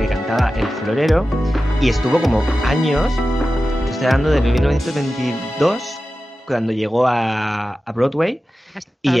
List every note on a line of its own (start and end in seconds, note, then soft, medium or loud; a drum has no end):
0.00 1.07 A3 medium
0.00 1.07 C#4 medium
0.00 1.08 C#4 loud
0.00 1.85 C#4 medium
0.00 1.05 E4 medium
0.00 1.08 F#4 medium
0.00 1.85 F#4 medium
0.00 1.08 A4 medium
0.00 1.09 E5 medium
0.00 1.08 F#5 loud
0.00 1.05 G#5 medium
0.08 0.14 F#1 medium
0.08 closed hi-hat medium
0.16 closed hi-hat medium
0.39 kick loud
0.39 closed hi-hat loud
0.54 0.61 F#1 loud
0.54 closed hi-hat medium
0.62 snare loud
0.77 cross-stick medium
0.77 closed hi-hat medium
0.85 closed hi-hat loud
1.01 closed hi-hat soft
1.08 1.80 G#1 loud
1.08 2.93 A#3 medium
1.08 4.54 B3 medium
1.08 2.95 D#4 medium
1.08 2.93 D#4 medium
1.08 4.54 F#5 medium
1.08 kick loud
1.08 closed hi-hat medium
1.21 2.95 G#4 medium
1.21 4.58 B5 medium
1.32 1.50 D#3 loud
1.32 1.50 G#3 medium
1.32 1.50 B3 medium
1.32 1.50 F#4 loud
1.32 closed hi-hat loud
1.55 3.71 F#5 medium
1.55 snare loud
1.70 cross-stick medium
1.70 closed hi-hat soft
1.78 1.91 F#1 loud
1.78 closed hi-hat loud
1.94 2.00 G#1 loud
1.94 closed hi-hat medium
2.01 closed hi-hat medium
2.25 2.59 B1 medium
2.25 kick loud
2.25 closed hi-hat loud
2.40 cross-stick medium
2.40 closed hi-hat medium
2.48 snare loud
2.63 2.70 G#1 loud
2.63 cross-stick medium
2.63 closed hi-hat medium
2.71 closed hi-hat loud
2.87 closed hi-hat soft
2.95 3.66 E1 loud
2.95 4.56 G3 medium
2.95 4.56 D4 medium
2.95 4.58 D4 medium
2.95 closed hi-hat medium
3.06 4.57 G3 medium
3.18 4.56 B3 medium
3.18 4.56 E4 medium
3.18 4.56 G4 medium
3.18 4.56 E5 loud
3.18 closed hi-hat loud
3.41 snare loud
3.57 cross-stick medium
3.57 closed hi-hat soft
3.61 3.77 D1 loud
3.61 4.57 E5 medium
3.61 closed hi-hat loud
3.80 3.86 E1 loud
3.80 closed hi-hat medium
3.88 closed hi-hat medium
4.11 kick loud
4.11 closed hi-hat loud
4.26 4.55 B1 loud
4.26 closed hi-hat medium
4.34 snare loud
4.50 cross-stick medium
4.50 closed hi-hat medium
4.57 4.79 C#2 medium
4.57 4.76 G#3 medium
4.57 4.76 C#4 medium
4.57 6.40 C#4 medium
4.57 4.76 E4 medium
4.57 4.76 B4 loud
4.57 kick loud
4.57 crash medium
4.67 6.40 G#4 medium
4.98 6.63 E5 medium
5.02 6.63 B5 medium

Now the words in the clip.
que cantaba el florero y estuvo como años, te estoy hablando de 1922, cuando llegó a, Broadway y